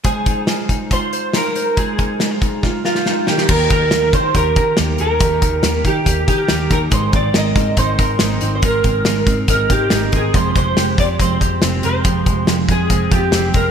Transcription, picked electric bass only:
\new Staff \with { instrumentName = "Picked electric bass" } { \clef bass \time 4/4 \key aes \lydian \tempo 4 = 140 r1 | r1 | ees,8 ees,8 ees,8 ees8 ees,8 ees8 ees,8 ees,8 | ees,8 ees,8 ees,8 ees8 ees,8 ees8 ees,8 ees,8 |
aes,,8 aes,,8 aes,,8 aes,8 aes,,8 aes,8 aes,,8 aes,,8 | aes,,8 aes,,8 aes,,8 aes,8 aes,,8 aes,8 aes,,8 aes,,8 | f,,8 f,,8 f,,8 f,8 f,,8 f,8 f,,8 f,,8 | f,,8 f,,8 f,,8 f,8 f,,8 f,8 f,,8 f,,8 | }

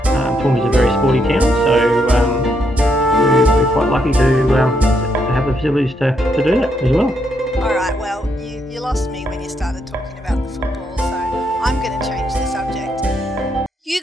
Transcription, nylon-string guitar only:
\new Staff \with { instrumentName = "Nylon-string guitar" } { \time 2/4 \key f \major \tempo 4 = 88 << { r2 | r2 | r2 | r2 |
r2 | r2 | r2 | r4 e''8 d''8 |
r2 | r2 | } \\ { c8 <g c' e'>8 g,8 <g c' e'>8 | bes,8 <bes d' f'>8 f,8 <bes d' f'>8 | d8 <a d' f'>8 a,8 <a d' f'>8 | d8 <a d' f'>8 a,8 <a d' f'>8 |
f4 <c' f' a'>4 | c4 <c' e' g'>4 | d4 <d' f' a'>4 | c4 <c' e' bes'>4 |
f,8 <c' f' a'>8 c8 <c' f' a'>8 | c8 <c' e' g'>8 g,8 <c' e' g'>8 | } >> }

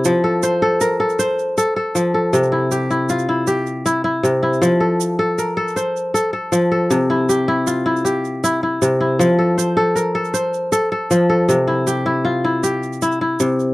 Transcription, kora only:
\new Staff \with { instrumentName = "Kora" } { \time 12/8 \key f \major \tempo 4. = 105 << { e'8 a'8 c''4 bes'4 c''4. a'4 a'8~ | a'8 e'8 g'4 f'4 g'4. e'4 e'8~ | e'8 a'4. bes'4 c''4. a'4 a'8~ | a'8 e'8 g'4 f'4 g'4. e'4 e'8~ |
e'8 a'8 c''4 bes'4 c''4. a'4 a'8~ | a'8 e'8 g'4 f'4 g'4. e'4. | } \\ { f4 r8 a'4 a'4 r8 a'4 f4 | c4 r8 e'4 e'4 r8 e'4 c4 | f4 r8 a'4 a'4 r8 a'4 f4 | c4 r8 e'4 e'4 r8 e'4 c4 |
f4 r8 a'4 a'4 r8 a'4 f4 | c4 r8 e'4 e'4 r8 e'4 c4 | } >> }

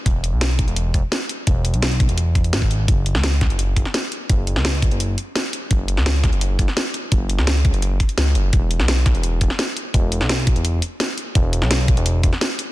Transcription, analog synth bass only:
\new Staff \with { instrumentName = "Analog synth bass" } { \clef bass \time 4/4 \key e \major \tempo 4 = 170 e,,8. b,,4 e,,8. e,,16 r4 r16 | e,,8. b,,4 e,,4~ e,,16 gis,,16 gis,,8. | fis,,8. cis,4 fis,,8. fis,,16 r4 r16 | fis,,8. cis,4 fis,,8. r4. |
fis,,8. cis,4 fis,,8. fis,,16 r4 r16 | fis,,8. cis,4 fis,,8. r8 cis,8 fis,,8 | e,,8. b,,4 e,,8. e,,16 r4 r16 | e,,8. b,,4 e,,8. r4. |
e,,8. b,,4 e,,8. e,,16 r4 r16 | }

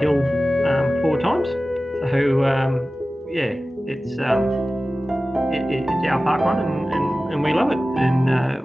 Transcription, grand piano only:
\new Staff \with { instrumentName = "Grand piano" } { \time 4/4 \key e \major \tempo 4 = 57 << { r1 | \key c \major <g' c'' e''>8. f''16 <c'' e'' g''>8 a''8 <c'' e'' g''>8 b''8 a''8 g''8 | } \\ { e,16 b,16 gis16 b16 b'16 gis'16 b'16 gis'16 b'16 gis'16 b'16 gis'16 b'16 b16 gis16 b,16 | c,16 e'16 f'16 e'16 c'16 g16 f16 g16 g,16 e'16 f'16 e'16 c'16 g16 f16 g16 | } >> }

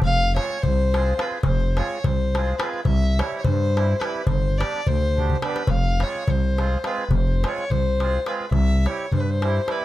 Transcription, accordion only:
\new Staff \with { instrumentName = "Accordion" } { \time 5/8 \tempo 4 = 106 r8 <aes c' f' aes'>8 r8 <aes c' f' aes'>8 <aes c' f' aes'>8 | r8 <aes c' f' aes'>8 r8 <aes c' f' aes'>8 <aes c' f' aes'>8 | r8 <g c' e' g'>8 r8 <g c' e' g'>8 <g c' e' g'>8 | r8 <g b d' g'>8 r8 <g b d' g'>8 <g b d' g'>8 |
r8 <aes c' f' aes'>8 r8 <aes c' f' aes'>8 <aes c' f' aes'>8 | r8 <aes c' f' aes'>8 r8 <aes c' f' aes'>8 <aes c' f' aes'>8 | r8 <g c' e' g'>8 r8 <g c' e' g'>8 <g c' e' g'>8 | }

